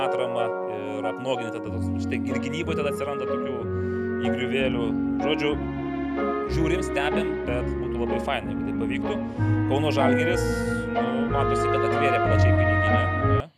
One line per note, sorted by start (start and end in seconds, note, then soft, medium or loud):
0.00 1.32 F#3 medium
0.00 0.54 F#4 soft
0.05 0.17 A#4 soft
0.05 0.12 F#5 soft
0.38 0.50 A#4 soft
0.38 0.44 F#5 soft
0.70 1.16 C#4 soft
1.03 1.15 A#4 soft
1.03 1.09 F#5 soft
1.21 1.28 B3 soft
1.34 1.71 D#4 soft
1.34 1.48 A#4 soft
1.34 1.40 F#5 soft
1.67 2.46 F#2 soft
1.67 2.61 A#3 soft
1.67 2.35 C#4 soft
2.32 2.57 A#3 soft
2.32 2.65 A#4 medium
2.32 2.56 C#5 soft
2.32 2.57 C#5 soft
2.65 3.43 F2 soft
2.65 3.61 G#3 soft
2.65 2.96 G#4 medium
2.97 3.60 G#4 medium
3.28 3.53 B3 soft
3.28 3.52 C#5 soft
3.28 3.53 C#5 soft
3.60 4.39 F#2 medium
3.60 5.50 A#3 soft
3.60 4.56 F#4 medium
4.25 4.50 A#3 soft
4.25 4.50 C#5 soft
4.25 4.49 F#5 soft
4.57 5.36 C#2 medium
4.57 5.22 C#4 medium
5.21 5.46 A#3 soft
5.21 5.55 D#4 medium
5.21 5.46 C#5 soft
5.21 5.46 F#5 soft
5.53 6.31 C#2 medium
5.53 6.16 C#4 soft
5.53 6.48 F4 soft
6.17 6.42 G#3 soft
6.17 6.48 G#4 medium
6.17 6.42 C#5 soft
6.17 6.42 F5 soft
6.48 7.27 C2 medium
6.48 7.43 D#4 soft
6.48 6.80 F#4 medium
6.81 7.47 F#4 medium
7.13 7.38 G#3 soft
7.13 7.38 D#5 soft
7.13 7.37 G#5 soft
7.45 8.23 C#2 medium
7.45 7.77 C#4 soft
7.45 8.14 F4 medium
7.77 8.09 A#3 soft
8.09 8.41 G#3 soft
8.09 8.34 G#3 soft
8.09 8.33 C#5 soft
8.09 8.34 G#5 soft
8.41 9.19 G#1 medium
8.41 8.74 A#3 soft
8.41 9.01 C#4 medium
8.73 9.05 G#3 soft
9.05 9.30 G#3 medium
9.05 9.37 A#3 soft
9.05 9.29 C#5 medium
9.05 9.30 G#5 medium
9.37 10.15 G#1 medium
9.37 10.32 B3 medium
9.37 9.97 D#4 medium
10.00 10.25 B3 medium
10.00 10.33 B4 medium
10.00 10.25 F5 medium
10.00 10.25 G#5 medium
10.33 11.11 A#1 medium
10.33 11.28 A#3 medium
10.33 10.64 A#4 medium
10.65 11.28 A#4 medium
10.97 11.21 A#3 medium
10.97 11.21 D5 medium
10.97 11.21 F5 medium
11.29 12.08 G#1 medium
11.29 12.24 F4 medium
11.29 11.93 G#4 medium
11.94 12.18 A#3 medium
11.94 12.18 D5 medium
11.94 12.18 F5 medium
11.94 12.28 F5 medium
12.25 13.04 F#1 medium
12.25 13.23 D#4 medium
12.25 12.57 D#5 medium
12.57 13.21 D#5 medium
12.89 13.15 A#3 medium
12.89 13.14 D#5 medium
12.89 13.14 F#5 medium
13.21 13.40 G#1 medium
13.21 13.40 C#4 medium
13.21 13.40 G#4 medium